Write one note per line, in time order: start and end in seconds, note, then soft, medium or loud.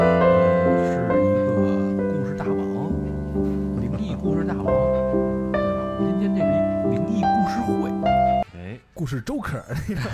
0.00 1.13 F2 medium
0.00 0.63 C4 medium
0.00 0.63 F4 soft
0.00 0.63 A4 medium
0.00 0.22 B4 medium
0.00 1.13 D5 loud
0.00 1.13 E5 loud
0.00 1.13 F5 loud
0.21 1.09 C5 medium
0.66 1.07 C4 soft
0.66 1.07 F4 soft
0.66 1.07 A4 soft
1.10 1.55 G2 medium
1.10 2.00 C5 medium
1.56 2.41 G3 soft
1.56 2.41 D4 soft
1.56 2.41 G4 soft
1.99 4.24 B4 medium
2.45 2.85 G3 soft
2.45 2.86 D4 soft
2.45 2.86 G4 soft
2.90 3.34 D2 soft
3.34 4.21 G3 soft
3.34 4.21 D4 soft
3.34 4.21 G4 soft
4.24 4.65 G3 soft
4.24 4.65 D4 soft
4.24 4.66 G4 soft
4.65 5.09 C2 medium
4.65 5.55 C5 medium
5.12 5.94 G3 soft
5.12 5.94 E4 soft
5.12 5.95 G4 soft
5.54 6.39 D5 medium
5.99 6.37 G3 soft
5.99 6.37 E4 soft
5.99 6.37 G4 soft
6.40 6.82 G2 soft
6.40 7.25 E5 medium
6.84 7.63 G3 soft
6.84 7.63 E4 soft
6.84 7.63 G4 soft
7.23 8.06 G5 medium
7.67 8.03 G3 soft
7.67 8.03 E4 soft
7.67 8.04 G4 soft
8.02 8.43 C2 medium
8.02 8.43 F5 medium